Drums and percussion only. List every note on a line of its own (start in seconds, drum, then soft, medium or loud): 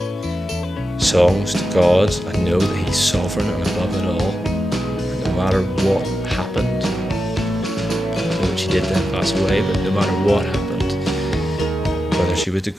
0.23 tambourine soft
0.49 tambourine medium
1.02 kick loud
1.02 closed hi-hat medium
1.02 tambourine soft
1.28 kick medium
1.28 closed hi-hat medium
1.28 tambourine soft
1.55 snare medium
1.55 closed hi-hat medium
1.55 tambourine medium
1.82 closed hi-hat medium
1.82 tambourine soft
2.08 kick medium
2.08 closed hi-hat medium
2.08 tambourine soft
2.33 kick medium
2.33 closed hi-hat medium
2.33 tambourine soft
2.60 snare medium
2.60 closed hi-hat medium
2.60 tambourine medium
2.87 kick medium
2.87 open hi-hat medium
2.87 tambourine soft
3.13 kick loud
3.13 closed hi-hat medium
3.13 tambourine soft
3.40 kick medium
3.40 closed hi-hat medium
3.40 tambourine medium
3.64 snare loud
3.64 closed hi-hat medium
3.64 tambourine medium
3.92 closed hi-hat medium
3.92 tambourine soft
4.20 kick medium
4.20 closed hi-hat medium
4.20 tambourine soft
4.46 kick medium
4.46 closed hi-hat medium
4.46 tambourine soft
4.72 snare medium
4.72 closed hi-hat medium
4.72 tambourine medium
4.99 open hi-hat medium
5.25 kick loud
5.25 closed hi-hat medium
5.51 kick medium
5.51 closed hi-hat medium
5.51 tambourine soft
5.78 snare loud
5.78 closed hi-hat medium
5.78 tambourine medium
6.05 closed hi-hat medium
6.05 tambourine soft
6.31 kick medium
6.31 closed hi-hat medium
6.31 tambourine soft
6.58 kick medium
6.58 closed hi-hat medium
6.58 tambourine soft
6.84 snare medium
6.84 closed hi-hat medium
6.84 tambourine medium
7.10 kick medium
7.10 open hi-hat medium
7.10 tambourine soft
7.37 kick loud
7.37 snare medium
7.37 tambourine soft
7.64 snare medium
7.64 tambourine medium
7.77 snare medium
7.90 snare medium
7.90 tambourine medium
8.16 snare medium
8.16 tambourine soft
8.30 snare medium
8.43 kick medium
8.43 snare medium
8.43 tambourine soft
8.68 snare medium
8.68 tambourine medium
8.82 snare medium
8.94 snare medium
8.94 tambourine medium
9.21 snare medium
9.21 tambourine soft
9.35 snare medium
9.48 kick loud
9.48 crash medium
9.74 kick loud
9.74 closed hi-hat medium
10.01 snare loud
10.01 closed hi-hat medium
10.28 closed hi-hat medium
10.54 kick medium
10.54 closed hi-hat medium
10.80 kick medium
10.80 closed hi-hat medium
11.06 snare loud
11.06 closed hi-hat medium
11.33 kick loud
11.33 open hi-hat medium
11.60 closed hi-hat medium
11.85 kick medium
11.85 closed hi-hat medium
12.12 snare loud
12.12 closed hi-hat medium
12.39 closed hi-hat medium